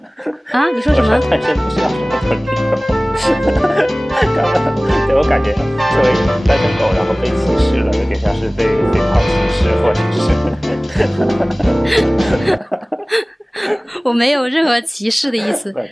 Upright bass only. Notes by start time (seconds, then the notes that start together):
0.88 D2
1.43 muted upright bass stroke
1.55 B1
2.22 A1
2.76 muted upright bass stroke
2.88 E1
3.42 C2
3.55 D2
4.10 muted upright bass stroke
4.22 A1
4.89 G1
5.22 C2
5.56 A1
5.90 A1
6.24 G1
6.91 B1
7.58 C2
8.25 G1
8.80 G#1
8.93 G1
9.27 F#1
9.61 D2
9.94 A2
10.28 D2
10.95 G1
11.63 C2
12.30 G1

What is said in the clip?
啊，你说什么？单身不需要这么多理由。刚刚对我感觉作为。单身狗，然后被歧视了，有点像是被肥胖歧视，或者是，我没有任何歧视的意思，